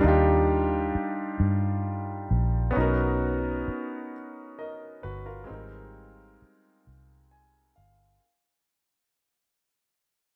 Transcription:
Already playing: G3
0.01 D#2 D4 D#4
0.06 F4 G4
0.95 muted fingered electric bass stroke
1.40 G2
2.31 A#1
2.71 B3 C#4
2.76 B1 D#4 F#4
2.81 A#4
3.68 muted fingered electric bass stroke
4.59 A#4 D#5
5.03 G1 F#4 B4
5.26 F4 A#4
5.44 G#3 C4
5.49 G#1 G3 D#4
5.54 A#4
6.42 muted fingered electric bass stroke
6.87 C2
7.31 G#5
7.76 G1 F5

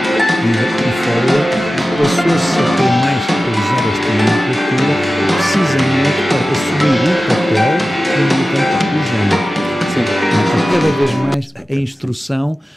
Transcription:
Already playing: A2 E3 A3 C4 E4 G4 A4 G5
0.03 G3 C4 E4 A4, ride, tambourine
0.16 A2 E3 G3 C4 E4 A4 A5
0.29 snare, ride, tambourine
0.53 G3 C4 E4 A4 A5, ride, tambourine
0.67 G3 C4 E4 A4, snare
0.78 F1 F3 A3 C4 F4 A4, kick, ride
0.92 tambourine
1.03 ride, tambourine
1.16 C4 F4 A4, tambourine
1.28 F3 A3 C4 F4 A4 F5, snare, ride, tambourine
1.43 E5
1.52 F1 A3 C4, kick, ride, tambourine
1.56 F4 A4
1.66 C4 F4 A4, tambourine
1.78 F1 F3 C4 F4 A4, kick, snare, tambourine
1.91 C4 F4 A4, tambourine
2.03 A3 C4 F4, snare, tambourine
2.08 A4
2.17 F3 A3 C4 F4 A4 F5, tambourine
2.27 A1, snare, tambourine
2.32 E5
2.40 snare
2.52 A3 C4, snare, tambourine
2.56 G1 F4 A4 D5
2.65 A4, snare
2.70 C4 F4 F#5
2.77 G1 G3 A3 D4 G4 A4 G5, kick, crash
2.82 D4 G4 A4
2.91 tambourine
3.03 ride, tambourine
3.18 D4 G4 A4, tambourine
3.28 G3 D4 G4, snare, ride, tambourine
3.33 A4
3.42 tambourine
3.54 G3 D4 G4 A4 B5, ride, tambourine
3.67 tambourine
3.77 G1 G3 A3 D4 A4, kick, ride, tambourine
3.91 D4 G4 A4
4.02 G3 D4, ride, tambourine
4.07 G4 A4
4.17 G3 D4 G4 A4 A5
4.27 snare, ride, tambourine
4.53 G3 D4 G4, ride, tambourine
4.58 A4 G5
4.67 D4 G4 A4
4.78 G2 G3 A3 D4 G4 A4, kick, ride
4.92 tambourine
5.03 ride, tambourine
5.17 D4 G4 A4
5.29 G3 D4 G4, snare, ride, tambourine
5.33 A4 D5
5.42 tambourine
5.53 G1 G3 D4 D5, kick, ride, tambourine
5.58 G4 A4
5.68 D4 G4 A4, tambourine
5.78 G1 G3 A3 D4 A4, kick, ride, tambourine
5.93 D4 G4 A4
6.05 G3 D4 G4 A4, ride, tambourine
6.17 G3 D4 G4 A4
6.30 A4, snare, ride, tambourine
6.54 G1 G3 D4 G4 A4, kick, ride, tambourine
6.67 D4 G4 A4, snare
6.80 A1 A2 E3 G3 C4 E4 G4 A4 E5, kick, crash
6.93 tambourine
7.05 ride, tambourine
7.17 G3 C4 E4 A4, tambourine
7.30 A2 E3 G3 C4 E4 A4, snare, ride, tambourine
7.43 tambourine
7.54 G3 C4 E4 A4 G5, ride, tambourine
7.79 A1 A2 E3 C4 E4 A4, kick, ride, tambourine
7.94 G3 C4 E4 A4
8.05 G3 C4 E4, ride, tambourine
8.09 A4 F#5
8.18 A2 E3 G3 C4 E4 A4
8.30 snare, ride, tambourine
8.55 G3 C4 E4 A4 G5, ride, tambourine
8.69 G3 C4 E4 A4, snare
8.80 G1 G2 D3 G3 B3 D4 G4 A4 A5, kick, ride, tambourine
9.06 ride
9.18 D4 G4 A4, tambourine
9.31 G3 B3 D4 G4 A4 A#4, snare, ride, tambourine
9.46 D5
9.56 G1 B3 D4 G4 A4, kick, ride, tambourine
9.68 tambourine
9.81 G1 G2 D3 G3 B3 D4 G4, kick, ride, tambourine
9.96 D4 G4 A4
10.06 B3 D4, ride, tambourine
10.10 G4 A4
10.21 G3 B3 D4 G4 A#4
10.31 A1, snare, tambourine
10.44 snare, tambourine
10.57 G1 B3 D4 G4 A4 B4, snare, tambourine
10.70 D4 G4 A4, snare, tambourine
10.81 G1 G3 B3 D4 G4 B4, kick, closed hi-hat
11.06 G3 D4, closed hi-hat
11.12 G4 B4

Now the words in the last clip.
líder e follower, que passou-se até mais a usar esta nomenclatura precisamente para assumir o papel e não tanto o género. Sim, sim, sim para sim, cada sim. vez mais a instrução